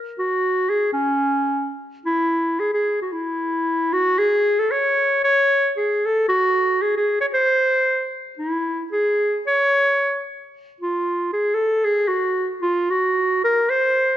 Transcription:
0.19 0.71 F#4 medium
0.69 0.92 G#4 medium
0.93 1.75 C#4 medium
2.06 2.61 E4 medium
2.60 2.73 G#4 medium
2.73 2.98 G#4 medium
3.02 3.14 F#4 medium
3.13 3.95 E4 medium
3.93 4.20 F#4 loud
4.19 4.61 G#4 loud
4.59 4.73 A4 medium
4.71 5.23 C#5 medium
5.24 5.72 C#5 loud
5.77 6.07 G#4 medium
6.06 6.28 A4 medium
6.29 6.83 F#4 medium
6.82 6.96 G#4 medium
6.97 7.21 G#4 medium
7.21 7.27 C#5 medium
7.34 8.11 C5 loud
8.38 8.87 E4 medium
8.92 9.41 G#4 medium
9.47 10.24 C#5 loud
10.81 11.30 F4 medium
11.33 11.56 G#4 medium
11.54 11.86 A4 medium
11.85 12.09 G#4 medium
12.08 12.49 F#4 medium
12.62 12.92 F4 medium
12.90 13.43 F#4 medium
13.44 13.71 A#4 medium
13.70 14.16 C5 medium

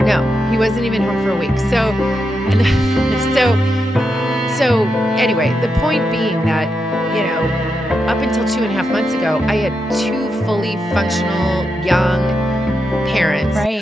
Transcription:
0.00 1.45 C2 medium
0.00 1.45 C3 medium
0.00 0.98 G3 medium
0.00 0.79 A3 medium
0.00 0.99 C4 medium
0.00 0.99 D4 medium
0.00 3.97 A4 medium
0.00 1.99 C5 medium
0.78 1.50 G3 medium
0.98 1.93 G3 soft
0.98 1.93 C4 soft
0.98 1.93 D4 soft
0.98 1.93 G4 medium
1.49 2.43 C2 medium
1.49 2.51 G3 medium
1.98 2.92 G3 medium
1.98 2.92 C4 soft
1.98 2.92 D4 soft
1.98 2.92 C5 medium
2.48 2.93 G2 medium
2.48 4.00 C4 loud
2.96 3.42 D2 medium
2.96 3.90 G3 medium
2.96 3.90 C4 medium
2.96 3.90 D4 medium
2.96 3.90 C5 medium
3.46 3.92 G2 medium
3.95 4.65 A2 medium
3.95 5.40 A2 medium
3.95 4.89 C3 medium
3.95 4.89 A3 medium
3.95 4.65 B3 medium
3.95 4.89 E4 medium
3.95 4.89 B4 medium
4.65 4.75 B3 medium
4.69 5.15 A2 medium
4.69 5.49 A3 medium
4.93 5.88 A3 medium
4.93 5.88 E4 soft
4.93 5.88 B4 medium
4.93 5.88 C5 medium
5.44 6.39 B2 medium
5.44 6.44 E3 medium
5.92 6.86 A3 medium
5.92 6.87 E4 soft
5.92 6.87 B4 medium
5.92 6.87 C5 medium
6.43 7.37 A2 medium
6.43 7.95 E3 medium
6.91 7.85 A3 soft
6.91 7.86 C4 medium
6.91 7.86 E4 soft
6.91 7.86 B4 medium
7.42 7.87 C2 medium
7.90 9.36 D2 medium
7.90 9.36 D3 medium
7.90 8.84 A3 medium
7.90 8.69 A3 medium
7.90 8.85 D4 medium
7.90 8.85 F4 medium
7.90 8.85 C5 medium
8.68 9.41 C4 medium
8.89 9.85 A3 medium
8.89 9.85 D4 soft
8.89 9.85 F4 soft
8.89 9.85 C5 medium
9.40 10.36 D2 medium
9.40 10.44 A3 medium
9.89 10.85 A3 soft
9.89 10.86 D4 medium
9.89 10.86 F4 soft
9.89 10.86 B4 medium
10.40 10.87 A2 medium
10.40 11.93 F3 medium
10.91 11.38 F2 medium
10.91 11.87 A3 medium
10.91 11.87 D4 soft
10.91 11.87 F4 soft
10.91 11.87 C5 medium
11.41 11.88 D2 medium
11.91 12.63 C2 medium
11.91 13.38 C3 soft
11.91 12.86 G3 medium
11.91 12.71 A3 medium
11.91 12.86 C4 medium
11.91 12.87 D4 medium
11.91 12.87 C5 medium
12.67 13.13 C2 medium
12.67 13.43 G3 medium
12.91 13.66 G3 medium
12.91 13.66 C4 soft
12.91 13.66 D4 soft
12.91 13.66 C5 medium
13.42 13.66 D2 medium
13.42 13.66 G3 medium

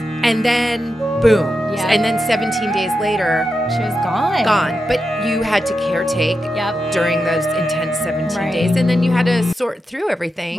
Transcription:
0.00 0.53 D#2 medium
0.00 1.15 A#2 soft
0.00 1.76 D#3 medium
0.00 5.42 D#3 soft
0.54 3.01 D#2 medium
1.00 1.37 C#5 medium
1.15 3.65 A#2 medium
1.36 1.90 D#5 medium
1.76 2.39 D#3 soft
1.89 2.34 F5 medium
2.33 2.73 F#5 medium
2.39 4.28 D#3 soft
2.71 3.10 G#5 medium
3.01 5.50 D#2 medium
3.10 3.19 G#5 medium
3.17 3.53 F#5 medium
3.52 3.71 D#5 medium
3.66 6.12 A#2 soft
3.66 3.85 F5 medium
3.83 3.94 F#5 medium
3.94 4.07 G#5 medium
4.05 4.17 F#5 medium
4.16 4.31 G#5 medium
4.28 4.88 D#3 medium
4.28 4.46 F#5 medium
4.45 4.55 D#5 medium
4.54 4.64 F5 medium
4.62 4.71 D#5 medium
4.69 4.80 F5 medium
4.78 4.88 D#5 medium
4.87 6.75 D#3 medium
4.87 4.95 F5 medium
4.94 5.03 D#5 medium
5.02 5.10 F5 medium
5.08 5.33 D#5 medium
5.50 7.99 D#2 medium
5.62 6.38 C#5 medium
6.12 8.59 A#2 medium
6.42 8.99 D#5 medium
6.75 7.37 D#3 medium
7.37 9.24 D#3 soft
8.00 9.53 D#2 medium
8.60 9.53 A#2 soft
8.60 9.53 F3 medium
9.24 9.53 D#3 soft

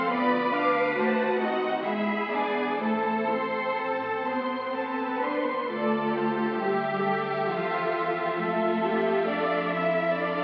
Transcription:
0.00 0.11 C4 soft
0.00 0.11 A4 soft
0.00 0.11 A4 medium
0.00 0.11 C5 medium
0.00 0.11 F5 soft
0.00 0.11 C6 soft
0.10 0.93 D2 medium
0.10 0.49 B3 soft
0.10 0.49 F4 soft
0.10 1.36 B4 medium
0.10 0.50 D5 soft
0.10 0.52 D5 medium
0.10 0.50 B5 soft
0.52 0.95 D4 soft
0.52 0.95 F5 soft
0.52 0.95 D6 soft
0.95 1.85 D#2 soft
0.95 1.36 A3 soft
0.95 1.36 F#4 soft
0.95 1.36 C5 soft
0.95 1.84 F#5 medium
0.95 1.36 A5 soft
1.38 1.85 C4 soft
1.38 1.86 D#4 soft
1.38 1.85 F#4 medium
1.38 1.86 D#5 soft
1.38 1.86 F#5 soft
1.85 2.82 E2 soft
1.85 2.30 G#3 soft
1.85 2.30 E4 soft
1.85 2.82 G#4 medium
1.85 2.33 E5 soft
1.85 2.31 E5 soft
1.85 2.31 B5 soft
2.33 2.82 B3 soft
2.33 2.82 D4 soft
2.33 2.82 D5 soft
2.33 2.82 G#5 soft
2.81 5.48 A1 soft
2.81 3.27 A3 soft
2.81 3.27 E4 soft
2.81 4.23 A4 medium
2.81 3.28 A4 soft
2.81 5.18 C5 soft
2.81 3.28 A5 soft
3.30 3.77 C4 soft
3.30 3.79 A4 soft
3.30 3.79 C5 soft
3.30 3.79 C6 soft
3.78 4.23 C4 soft
3.78 4.27 A4 soft
3.78 4.27 A5 soft
4.26 4.74 B3 soft
4.26 4.71 C4 soft
4.26 4.74 C5 soft
4.26 4.74 C6 soft
4.73 5.69 B3 medium
4.73 5.21 C4 soft
4.73 5.19 A4 soft
4.73 5.70 B4 soft
4.73 5.19 A5 soft
5.21 5.68 D4 soft
5.21 5.69 C5 soft
5.21 5.69 C6 soft
5.68 7.46 D2 soft
5.68 6.58 A3 medium
5.68 6.56 F4 soft
5.68 6.58 A4 medium
5.68 6.11 A4 medium
5.68 6.11 D5 soft
6.15 8.39 G4 medium
6.15 6.60 C5 soft
6.59 7.47 G3 medium
6.59 7.04 G4 soft
6.59 7.50 G4 medium
6.59 10.12 E5 soft
7.04 7.48 A4 soft
7.49 8.38 E2 soft
7.49 8.37 F3 medium
7.49 8.38 F4 medium
7.49 8.37 A4 soft
8.37 10.43 F2 medium
8.37 9.27 A3 medium
8.37 8.83 F4 soft
8.37 10.16 F4 medium
8.37 9.25 A4 medium
8.83 9.27 G4 soft
9.27 9.72 D4 medium
9.27 10.15 A4 soft
9.27 9.72 D5 medium
9.70 10.17 E4 medium
9.70 10.15 E5 medium
10.15 10.43 D4 medium
10.15 10.43 F4 medium
10.15 10.43 A4 soft
10.15 10.43 D5 medium
10.15 10.43 D5 soft

